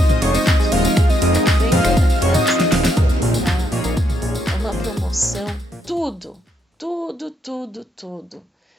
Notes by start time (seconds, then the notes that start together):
Already playing: F3 G#3 C4 D#4 F4 G4 G#4 C5 D#5 D#6
0.09 C4, closed hi-hat, mid tom, tambourine
0.22 F1 C#5 C#6, open hi-hat, ride
0.34 C4 D#5 D#6, closed hi-hat, tambourine
0.47 C4, kick, clap, closed hi-hat, tambourine
0.60 G#4, closed hi-hat, tambourine
0.72 D#1 G#3 C4 D#4 F4 A#4 F5 F6, open hi-hat, ride, high conga
0.85 C4, closed hi-hat, tambourine
0.97 G#4, finger snap, kick, closed hi-hat, tambourine
1.09 C4 D#5 D#6, closed hi-hat, tambourine
1.22 F1 C4, open hi-hat, ride
1.34 C4, clap, closed hi-hat, tambourine
1.47 D#5 D#6, kick, clap, closed hi-hat, tambourine
1.60 C4, closed hi-hat, tambourine
1.72 F2 G#3 C4 D#4 F4 C5 F5 F6, mid tom, open hi-hat, ride, high conga
1.85 F1 C5, finger snap, closed hi-hat, tambourine
1.97 C4, kick, closed hi-hat, tambourine
2.10 C4, closed hi-hat, tambourine
2.22 F1 C#5 C#6, open hi-hat, ride
2.34 C4 D#5 D#6, closed hi-hat, mid tom, tambourine
2.47 C4, clap, closed hi-hat, tambourine
2.59 D#5, snare, closed hi-hat, tambourine, high conga
2.72 D#1 C4 F5 F6, snare, open hi-hat, ride
2.85 C4, snare, closed hi-hat, tambourine
2.97 G#3 A#3 C#4 A#4, kick, closed hi-hat, tambourine, impact
3.09 A#3, closed hi-hat, tambourine
3.22 A#1 A#3, open hi-hat
3.34 A#3, closed hi-hat, tambourine
3.46 kick, clap, closed hi-hat, tambourine
3.59 A#3, closed hi-hat, tambourine
3.72 A#2 A#3 F4 G#4 C#5, open hi-hat, high conga
3.84 A#1 A#4, closed hi-hat, tambourine
3.97 A#3, kick, closed hi-hat, tambourine
4.09 A#3, closed hi-hat, mid tom, tambourine
4.22 A#1, open hi-hat
4.35 A#3, closed hi-hat, tambourine
4.47 A#3, kick, clap, closed hi-hat, tambourine
4.60 A#4, closed hi-hat, tambourine
4.72 G#1 A#3 F4 G#4 C5, open hi-hat, high conga
4.84 A#3, closed hi-hat, tambourine
4.97 G#4, kick, closed hi-hat, tambourine
5.10 A#3, closed hi-hat, tambourine
5.22 A#1 A#3, open hi-hat
5.35 A#3, clap, closed hi-hat, tambourine
5.47 kick, clap, closed hi-hat, tambourine
5.60 A#3, closed hi-hat, tambourine
5.72 A#2 A#3, mid tom, open hi-hat, high conga
5.84 A#1 G#4, closed hi-hat, tambourine
5.97 A#3, kick, closed hi-hat, tambourine
6.10 A#3, closed hi-hat, tambourine
6.22 A#1, open hi-hat
6.34 A#3, closed hi-hat, mid tom, tambourine
6.47 kick, clap, closed hi-hat, tambourine
6.59 G#4, closed hi-hat, tambourine, high conga
6.72 G#1 A#3, open hi-hat
6.85 A#3, closed hi-hat, tambourine